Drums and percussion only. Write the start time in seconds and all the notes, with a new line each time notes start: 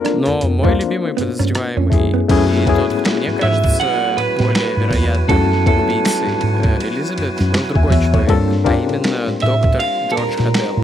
0.05 cross-stick, closed hi-hat
0.26 cross-stick, closed hi-hat
0.41 closed hi-hat
0.65 kick
0.81 closed hi-hat
1.18 closed hi-hat
1.40 cross-stick
1.55 cross-stick, closed hi-hat
1.92 kick, closed hi-hat
2.29 kick, crash, ride
2.52 snare
2.67 kick, ride
2.90 ride
3.05 finger snap, snare, ride
3.27 snare
3.41 ride
3.64 kick, ride
3.81 ride
4.18 ride
4.39 snare, ride
4.55 finger snap, snare, ride
4.91 kick, open hi-hat, ride
5.15 ride
5.29 kick, ride
5.52 snare
5.66 kick, ride
5.90 ride
6.05 finger snap, snare, ride
6.27 snare
6.41 ride
6.63 kick, ride
6.80 ride
7.18 ride
7.38 snare, ride
7.54 finger snap, snare, ride
7.75 kick
7.90 kick, open hi-hat, ride
8.14 kick, ride
8.29 kick, ride
8.51 snare
8.66 kick, ride
8.89 ride
9.04 finger snap, snare, ride
9.26 snare
9.40 ride
9.63 kick, ride
9.80 ride
10.17 ride
10.37 snare, ride
10.54 finger snap, snare, ride